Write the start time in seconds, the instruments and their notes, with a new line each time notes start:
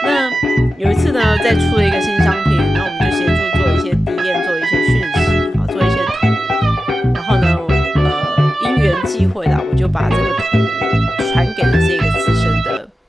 0.04 hollow-body jazz guitar D4 F#4 G#4 F#5
0.08 lead electric guitar B5
0.17 muted hollow-body jazz guitar stroke
0.32 muted hollow-body jazz guitar stroke
0.42 hollow-body jazz guitar D4 F#4 G#4 E5, muted fingered electric bass stroke
0.57 fingered electric bass B1
0.70 muted hollow-body jazz guitar stroke
0.84 fingered electric bass E1, hollow-body jazz guitar D4 F#4 G#4 F#5
0.96 fingered electric bass E1, hollow-body jazz guitar D4 F#4 G#4 E5
1.20 fingered electric bass D#1, lead electric guitar A#5 B5, muted hollow-body jazz guitar stroke
1.37 hollow-body jazz guitar F#4 G#4 E5, lead electric guitar G#5
1.41 hollow-body jazz guitar D4
1.49 fingered electric bass E1, hollow-body jazz guitar D4 F#4 G#4 E5, lead electric guitar G5
1.67 muted hollow-body jazz guitar stroke
1.77 fingered electric bass E1, muted hollow-body jazz guitar stroke
1.92 hollow-body jazz guitar D4 F#4 G#4 E5, lead electric guitar G#5
2.04 muted fingered electric bass stroke, muted hollow-body jazz guitar stroke
2.19 fingered electric bass E2, hollow-body jazz guitar D4 F#4 G#4 F#5
2.31 lead electric guitar E5, muted hollow-body jazz guitar stroke
2.46 fingered electric bass D2, muted hollow-body jazz guitar stroke
2.58 fingered electric bass G1, hollow-body jazz guitar D4 F#4 G#4 E5, lead electric guitar G5
2.75 lead electric guitar G#5
2.86 lead electric guitar G5, muted hollow-body jazz guitar stroke
3.00 fingered electric bass G#1, hollow-body jazz guitar D4 F#4 G#4 F#5, lead electric guitar G#5
3.11 hollow-body jazz guitar D4 F#4 G#4 E5, muted fingered electric bass stroke
3.27 fingered electric bass E1, lead electric guitar E5
3.38 muted hollow-body jazz guitar stroke
3.53 fingered electric bass D#1, hollow-body jazz guitar D4 F#4 G#4 E5
3.66 fingered electric bass E1, hollow-body jazz guitar D4 F#4 G#4 E5
3.80 muted hollow-body jazz guitar stroke
3.91 fingered electric bass G#1, muted hollow-body jazz guitar stroke
4.07 hollow-body jazz guitar D4 F#4 G#4 E5
4.19 lead electric guitar G#5, muted hollow-body jazz guitar stroke
4.34 hollow-body jazz guitar D4 F#4 G#4 F#5
4.46 muted hollow-body jazz guitar stroke
4.62 lead electric guitar B5, muted hollow-body jazz guitar stroke
4.73 hollow-body jazz guitar D4 F#4 G#4 E5, muted fingered electric bass stroke
4.88 fingered electric bass B1
5.00 lead electric guitar G#5, muted hollow-body jazz guitar stroke
5.14 fingered electric bass E1, hollow-body jazz guitar D4 F#4 G#4 F#5, lead electric guitar E5
5.27 fingered electric bass E1, hollow-body jazz guitar D4 F#4 G#4 E5
5.53 fingered electric bass G#1, muted hollow-body jazz guitar stroke
5.69 hollow-body jazz guitar D4 F#4 G#4 E5
5.80 fingered electric bass A1, hollow-body jazz guitar C#4 G4 B4 F#5, lead electric guitar C#5
5.95 muted hollow-body jazz guitar stroke
6.08 lead electric guitar E5, muted hollow-body jazz guitar stroke, muted fingered electric bass stroke
6.23 fingered electric bass A2, hollow-body jazz guitar C#4 G4 B4 F#5
6.35 muted hollow-body jazz guitar stroke
6.50 hollow-body jazz guitar C#4 G4 B4 G5, muted fingered electric bass stroke
6.62 fingered electric bass A1, muted hollow-body jazz guitar stroke
6.69 lead electric guitar D5
6.78 muted hollow-body jazz guitar stroke
6.88 hollow-body jazz guitar C#4 G4 B4 F#5, lead electric guitar G5, muted fingered electric bass stroke
7.04 fingered electric bass B1
7.15 lead electric guitar G5, muted hollow-body jazz guitar stroke
7.30 fingered electric bass B1, hollow-body jazz guitar C#4 G4 B4 G5
7.42 fingered electric bass E2, lead electric guitar E5, muted hollow-body jazz guitar stroke
7.58 muted hollow-body jazz guitar stroke
7.68 fingered electric bass C#2, hollow-body jazz guitar C#4 G4 B4 F#5, lead electric guitar E5
7.85 muted hollow-body jazz guitar stroke
7.95 fingered electric bass D2, hollow-body jazz guitar C4 F#4 A4 E5, lead electric guitar D5
8.11 muted hollow-body jazz guitar stroke
8.23 muted fingered electric bass stroke, muted hollow-body jazz guitar stroke
8.38 fingered electric bass D3, hollow-body jazz guitar C4 F#4 A4 E5
8.50 muted hollow-body jazz guitar stroke
8.65 hollow-body jazz guitar C4 F#4 A4 F#5, muted fingered electric bass stroke
8.77 fingered electric bass D2, muted hollow-body jazz guitar stroke
8.93 muted hollow-body jazz guitar stroke
9.03 hollow-body jazz guitar C4 F#4 A4 E5, muted fingered electric bass stroke
9.19 fingered electric bass F#2
9.30 muted hollow-body jazz guitar stroke
9.46 fingered electric bass D2, hollow-body jazz guitar C4 F#4 A4 F#5
9.57 hollow-body jazz guitar C4 F#4 A4 E5
9.72 fingered electric bass C2
9.84 fingered electric bass G1, muted hollow-body jazz guitar stroke
9.99 fingered electric bass G#1, hollow-body jazz guitar C4 F#4 A4 E5
10.12 fingered electric bass A1, hollow-body jazz guitar C#4 G4 B4 E5, lead electric guitar C#5
10.27 muted hollow-body jazz guitar stroke
10.39 lead electric guitar E5, muted fingered electric bass stroke, muted hollow-body jazz guitar stroke
10.53 fingered electric bass A2, hollow-body jazz guitar C#4 G4 B4 E5
10.66 muted hollow-body jazz guitar stroke
10.81 hollow-body jazz guitar C#4 G4 B4 F#5, muted fingered electric bass stroke
10.93 fingered electric bass A1, muted hollow-body jazz guitar stroke
11.08 muted hollow-body jazz guitar stroke
11.19 hollow-body jazz guitar C#4 G4 B4 E5, lead electric guitar G5, muted fingered electric bass stroke
11.35 fingered electric bass B1
11.46 muted hollow-body jazz guitar stroke
11.61 fingered electric bass B1, hollow-body jazz guitar C#4 G4 B4 F#5
11.73 fingered electric bass E2, hollow-body jazz guitar C#4 G4 B4 E5, lead electric guitar A5
12.00 fingered electric bass G#1, lead electric guitar E5, muted hollow-body jazz guitar stroke
12.14 hollow-body jazz guitar C#4 G4 B4 E5
12.26 fingered electric bass A1, hollow-body jazz guitar C#4 G4 B4 E5
12.41 muted hollow-body jazz guitar stroke
12.53 muted hollow-body jazz guitar stroke
12.69 hollow-body jazz guitar C#4 G4 B4 E5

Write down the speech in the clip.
那 有一次呢，在出了一个新商品，那我们就协助做一些 DM，做一些讯息啊，做一些图。然后呢，呃，因缘际会啦，我就把这个图传给了这个资深的